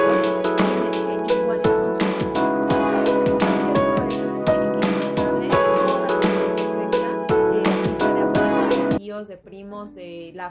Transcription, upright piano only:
0.00 1.25 C#5 loud
1.30 1.61 B4 medium
1.64 1.96 A4 medium
3.07 3.38 B4 medium
3.75 3.94 C#5 medium
4.48 4.79 D#5 medium
5.52 6.90 C#5 medium
6.93 7.25 B4 medium
7.31 7.62 A4 medium
8.70 8.98 B4 medium

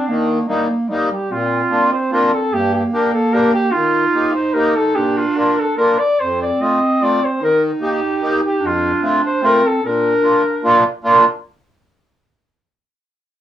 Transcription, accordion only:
0.09 0.39 D#3 medium
0.48 0.68 G3 medium
0.48 0.68 A#3 medium
0.48 0.68 D#4 medium
0.90 1.10 G3 medium
0.90 1.09 A#3 medium
0.90 1.09 D#4 medium
1.31 1.62 A#2 medium
1.71 1.91 A#3 medium
1.71 1.91 D4 medium
1.71 1.91 F4 soft
2.11 2.31 A#3 medium
2.11 2.32 D4 medium
2.11 2.31 F4 medium
2.52 2.83 G2 medium
2.93 3.12 A#3 medium
2.93 3.13 D4 soft
2.93 3.12 G4 medium
3.33 3.53 A#3 medium
3.33 3.53 D4 medium
3.33 3.53 G4 medium
3.75 4.05 D#3 medium
4.14 4.33 A#3 medium
4.14 4.34 D#4 soft
4.14 4.34 G4 medium
4.54 4.74 A#3 medium
4.54 4.74 D#4 medium
4.54 4.74 G4 medium
4.94 5.25 A#2 medium
5.37 5.56 A#3 medium
5.37 5.56 D4 soft
5.37 5.56 F4 medium
5.78 5.97 A#3 medium
5.78 5.97 D4 medium
5.78 5.97 F4 medium
6.20 6.50 F2 medium
6.60 6.79 A3 medium
6.60 6.79 C4 medium
6.60 6.80 F4 soft
7.00 7.20 A3 medium
7.00 7.20 C4 medium
7.00 7.20 F4 medium
7.41 7.71 D#3 medium
7.81 8.00 A#3 medium
7.81 8.00 D#4 medium
7.81 8.00 G4 medium
8.21 8.40 A#3 medium
8.21 8.41 D#4 medium
8.21 8.41 G4 medium
8.62 8.92 F2 medium
9.02 9.21 A3 medium
9.02 9.21 C4 soft
9.02 9.21 F4 medium
9.42 9.61 A3 medium
9.42 9.62 C4 medium
9.42 9.62 F4 medium
9.83 10.14 A#2 medium
10.22 10.42 A#3 medium
10.22 10.42 D4 soft
10.22 10.43 F4 medium
10.64 10.84 A#3 medium
10.64 10.84 D4 medium
10.64 10.84 F4 medium
11.04 11.25 A#3 medium
11.04 11.25 D4 medium
11.04 11.24 F4 medium

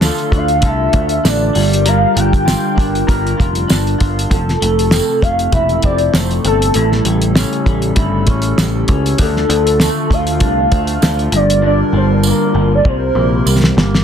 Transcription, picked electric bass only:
0.32 0.63 D2 loud
0.63 0.87 C2 loud
0.93 1.18 D2 loud
1.25 1.49 A1 medium
1.56 2.04 G1 loud
2.16 2.54 G1 medium
2.77 3.02 G1 loud
3.08 3.32 G1 medium
3.40 3.64 F1 medium
3.70 3.94 G1 medium
4.01 4.25 G1 medium
4.30 4.55 F1 loud
4.62 5.00 F1 medium
5.22 5.47 F1 medium
5.52 5.77 E1 medium
5.83 6.08 F1 medium
6.14 6.38 F1 medium
6.45 6.69 G1 loud
6.76 7.00 A1 loud
7.05 7.43 A1 medium
7.66 7.91 A1 medium
7.96 8.28 G1 medium
8.28 8.52 A1 medium
8.58 8.83 A1 medium
8.88 9.13 C#2 loud
9.19 9.44 D2 loud
9.49 9.88 D2 loud
10.10 10.41 D2 loud
10.41 10.66 C2 medium
10.72 10.96 D2 loud
11.02 11.27 D2 medium
11.32 11.82 G1 loud
11.93 12.31 G1 loud
12.55 12.80 G1 loud
12.85 13.10 C2 medium
13.15 13.40 A#1 loud
13.46 13.71 C2 medium
13.77 14.02 G1 loud

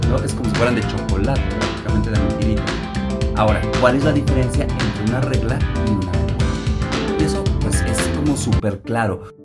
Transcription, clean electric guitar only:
0.02 0.24 F4 medium
0.02 0.17 B4 medium
0.02 0.16 E5 medium
0.17 muted clean electric guitar stroke soft
0.29 muted clean electric guitar stroke soft
0.44 0.54 F4 soft
0.44 0.55 B4 medium
0.44 0.56 E5 medium
0.56 muted clean electric guitar stroke soft
0.71 0.81 F4 medium
0.71 0.82 B4 medium
0.71 0.83 F5 medium
0.82 1.00 F4 medium
0.82 0.97 B4 medium
0.82 0.97 F5 medium
0.97 muted clean electric guitar stroke medium
1.09 muted clean electric guitar stroke soft
1.24 muted clean electric guitar stroke medium
1.35 1.51 F4 medium
1.35 1.50 B4 medium
1.35 1.49 E5 medium
1.50 1.61 F4 medium
1.50 1.62 B4 medium
1.50 1.62 E5 medium
1.62 muted clean electric guitar stroke soft
1.77 muted clean electric guitar stroke soft
2.04 muted clean electric guitar stroke soft
2.15 2.36 G4 medium
2.15 2.30 C5 medium
2.15 2.29 E5 medium
2.30 muted clean electric guitar stroke soft
2.42 muted clean electric guitar stroke soft
2.56 2.67 G4 medium
2.56 2.68 C5 medium
2.56 2.68 E5 medium
2.68 muted clean electric guitar stroke soft
2.83 2.93 G4 medium
2.83 2.94 C5 medium
2.83 2.95 G5 medium
2.94 3.12 G4 medium
2.94 3.09 C5 medium
2.94 3.09 G5 medium
3.09 muted clean electric guitar stroke soft
3.21 muted clean electric guitar stroke soft
3.36 muted clean electric guitar stroke soft
3.47 3.63 G4 medium
3.47 3.62 C5 medium
3.47 3.61 E5 medium
3.62 3.73 G4 soft
3.62 3.74 C5 medium
3.62 3.74 E5 medium
3.74 muted clean electric guitar stroke soft
3.89 muted clean electric guitar stroke soft
4.16 muted clean electric guitar stroke medium
4.27 4.49 D4 medium
4.27 4.43 G4 medium
4.27 4.41 B4 medium
4.42 muted clean electric guitar stroke soft
4.54 muted clean electric guitar stroke soft
4.69 4.79 D4 medium
4.69 4.80 G4 medium
4.69 4.81 B4 medium
4.95 5.06 D4 medium
4.95 5.07 G4 medium
4.95 5.08 D5 medium
5.07 5.24 D4 medium
5.07 5.22 G4 medium
5.07 5.21 D5 medium
5.22 muted clean electric guitar stroke soft
5.33 muted clean electric guitar stroke soft
5.48 muted clean electric guitar stroke medium
5.60 5.76 D4 medium
5.60 5.75 G4 medium
5.60 5.74 B4 medium
5.75 5.85 D4 soft
5.75 5.86 G4 medium
5.75 5.87 B4 medium
5.86 muted clean electric guitar stroke soft
6.01 muted clean electric guitar stroke medium
6.28 muted clean electric guitar stroke medium
6.39 6.61 D4 medium
6.39 6.55 G4 medium
6.39 6.53 C5 medium
6.55 muted clean electric guitar stroke soft
6.66 muted clean electric guitar stroke soft
6.81 6.92 D4 medium
6.81 6.92 G4 medium
6.81 6.93 C5 medium
6.93 muted clean electric guitar stroke soft
7.07 7.18 D4 medium
7.07 7.19 G4 medium
7.07 7.20 D5 medium
7.19 7.37 D4 medium
7.19 7.34 G4 medium
7.19 7.34 D5 medium
7.34 muted clean electric guitar stroke soft
7.46 muted clean electric guitar stroke soft
7.61 muted clean electric guitar stroke soft
7.72 7.88 G4 medium
7.72 7.87 A4 medium
7.72 7.86 E5 loud
7.87 7.98 G4 soft
7.87 7.99 A4 soft
7.87 7.99 E5 medium
7.99 muted clean electric guitar stroke medium
8.14 muted clean electric guitar stroke soft
8.41 muted clean electric guitar stroke soft
8.52 8.60 F4 medium
8.52 8.60 A4 medium
8.52 8.60 C5 medium

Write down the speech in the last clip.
¿no? Es como si fueran de chocolate, prácticamente de mentiritas. Ahora, ¿cuál es la diferencia entre una regla y un acuerdo? Y eso pues es como súper claro.